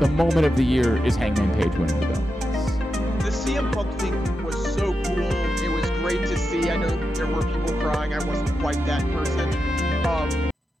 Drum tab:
SH |xxxxxxxx|xxxxxxxx|xxxxxxxx|xxxxxxxx|
SD |------r-|------r-|------r-|------r-|
BD |o-o-o-o-|o-o-o-o-|o-o-o-o-|o-o-o-o-|

SH |xxxxxxxx|
SD |------r-|
BD |o-o-o-o-|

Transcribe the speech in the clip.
the moment of the year is Hangman Page winning the belt. The CM Punk thing was so cool. It was great to see. I know there were people crying. I wasn't quite that person. Um,